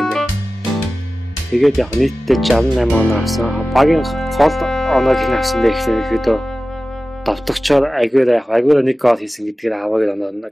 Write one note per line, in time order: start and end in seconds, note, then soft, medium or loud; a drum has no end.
0.00 0.28 A2 medium
0.00 0.13 F#4 medium
0.11 0.24 D4 medium
0.11 ride soft
0.28 0.81 G2 medium
0.28 kick soft
0.28 hi-hat pedal medium
0.28 ride medium
0.65 0.81 E3 medium
0.65 0.81 A3 medium
0.65 0.81 D4 medium
0.65 0.81 G4 medium
0.65 snare soft
0.65 ride soft
0.82 1.35 F2 medium
0.82 kick soft
0.82 ride medium
1.37 1.91 E2 medium
1.37 kick soft
1.37 hi-hat pedal medium
1.37 ride medium
1.74 kick medium
1.74 ride soft
1.93 2.49 D2 medium
1.93 kick soft
1.93 ride medium
2.31 2.49 E3 medium
2.31 2.49 A3 medium
2.31 2.49 D4 medium
2.31 2.49 G4 medium
2.31 kick medium
2.50 2.89 C2 medium
2.50 kick soft
2.50 hi-hat pedal medium
2.50 ride medium
2.70 snare soft
2.90 7.83 F1 medium
2.90 7.88 F2 medium
2.90 7.88 F3 soft
2.90 7.89 A3 medium
2.90 7.85 C4 medium
2.90 7.90 E4 medium
2.90 7.91 G4 medium
2.90 kick medium
2.90 crash medium
3.71 8.65 C5 soft
3.79 8.73 E5 soft
3.87 8.81 G5 soft
3.96 8.90 C6 soft
4.06 9.00 E6 soft
4.17 9.11 G6 soft
4.29 9.23 C7 soft